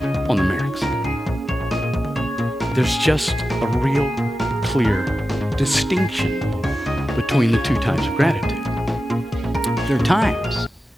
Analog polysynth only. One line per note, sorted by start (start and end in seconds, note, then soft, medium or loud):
0.00 0.11 C#4 loud
0.00 0.11 D#4 medium
0.00 0.11 F4 loud
0.15 0.33 C#4 medium
0.15 0.33 D#4 medium
0.15 0.33 F4 medium
0.37 0.56 C#4 medium
0.37 0.56 D#4 medium
0.37 0.56 G#4 medium
0.59 0.78 C#4 medium
0.59 0.78 D#4 medium
0.59 0.78 F4 medium
0.82 1.00 C#4 medium
0.82 1.01 D#4 medium
0.82 1.01 F4 loud
1.04 1.23 C#4 medium
1.04 1.23 D#4 medium
1.27 1.45 A#3 loud
1.27 1.45 C#4 medium
1.27 1.45 G#4 loud
1.49 1.68 A#3 medium
1.49 1.68 C#4 medium
1.71 1.90 A#3 medium
1.71 1.90 C#4 medium
1.71 1.90 G#4 loud
1.94 2.12 A#3 medium
1.94 2.12 C#4 medium
1.94 2.12 G#4 medium
2.16 2.35 A#3 medium
2.16 2.35 C#4 medium
2.16 2.35 G#4 medium
2.38 2.57 A#3 medium
2.38 2.57 C#4 medium
2.38 2.57 G#4 medium
2.60 2.79 A#3 medium
2.60 2.79 C#4 medium
2.60 2.79 G#4 loud
2.83 3.02 A#3 medium
2.83 3.02 C#4 medium
2.83 3.02 G#4 medium
3.05 3.24 A#3 medium
3.05 3.24 F#4 medium
3.05 3.24 G#4 loud
3.28 3.47 A#3 medium
3.28 3.47 F#4 medium
3.28 3.47 G#4 medium
3.50 3.69 A#3 medium
3.50 3.69 F#4 medium
3.50 3.69 G#4 loud
3.73 3.92 A#3 medium
3.73 3.92 F#4 medium
3.73 3.92 G#4 medium
3.95 4.14 A#3 medium
3.95 4.14 F#4 medium
3.95 4.14 G#4 medium
4.17 4.36 A#3 medium
4.17 4.36 F#4 medium
4.17 4.36 A#4 medium
4.40 4.59 A#3 medium
4.40 4.59 F#4 medium
4.40 4.59 G#4 loud
4.62 4.81 A#3 medium
4.62 4.81 F#4 medium
4.62 4.81 G#4 medium
4.84 5.03 C4 loud
4.84 5.03 D#4 medium
4.84 5.03 G#4 loud
5.07 5.26 C4 medium
5.07 5.26 D#4 medium
5.07 5.26 G#4 medium
5.29 5.48 C4 medium
5.29 5.48 D#4 medium
5.29 5.48 G#4 loud
5.52 5.71 C4 medium
5.52 5.71 D#4 medium
5.52 5.71 G#4 loud
5.74 5.93 C4 medium
5.74 5.93 D#4 medium
5.74 5.93 G#4 loud
5.97 6.16 C4 medium
5.97 6.15 D#4 medium
5.97 6.15 G#4 loud
6.19 6.38 C4 loud
6.19 6.38 D#4 loud
6.19 6.38 G#4 loud
6.41 6.60 C4 medium
6.41 6.60 D#4 medium
6.41 6.60 G#4 loud
6.64 6.83 C#4 medium
6.64 6.83 D#4 medium
6.64 6.83 F4 loud
6.86 7.05 C#4 medium
6.86 7.05 D#4 medium
6.86 7.05 F4 medium
7.08 7.27 C#4 medium
7.08 7.27 D#4 medium
7.08 7.27 G#4 medium
7.31 7.50 C#4 medium
7.31 7.50 D#4 medium
7.31 7.50 F4 medium
7.53 7.72 C#4 loud
7.53 7.72 D#4 medium
7.53 7.72 F4 loud
7.76 7.94 C#4 medium
7.76 7.94 D#4 medium
7.76 7.95 G#4 medium
7.98 8.17 C#4 medium
7.98 8.17 D#4 medium
7.98 8.17 F4 loud
8.20 8.39 C#4 medium
8.20 8.39 D#4 medium
8.20 8.39 F4 medium
8.43 8.62 A#3 loud
8.43 8.62 C#4 medium
8.43 8.62 G#4 loud
8.65 8.84 A#3 medium
8.65 8.84 C#4 medium
8.65 8.84 G#4 medium
8.88 9.07 A#3 medium
8.88 9.07 C#4 medium
8.88 9.07 G#4 medium
9.10 9.29 A#3 medium
9.10 9.29 C#4 medium
9.10 9.29 G#4 loud
9.32 9.51 A#3 loud
9.32 9.51 C#4 loud
9.32 9.51 G#4 loud
9.55 9.74 A#3 medium
9.55 9.74 C#4 medium
9.55 9.74 G#4 medium
9.77 9.96 A#3 medium
9.77 9.96 C#4 medium
9.77 9.96 G#4 loud
10.00 10.18 A#3 medium
10.00 10.18 C#4 medium
10.00 10.18 G#4 medium
10.22 10.41 A#3 loud
10.22 10.41 F#4 medium
10.22 10.41 G#4 loud
10.44 10.63 A#3 medium
10.44 10.63 F#4 medium
10.44 10.63 G#4 medium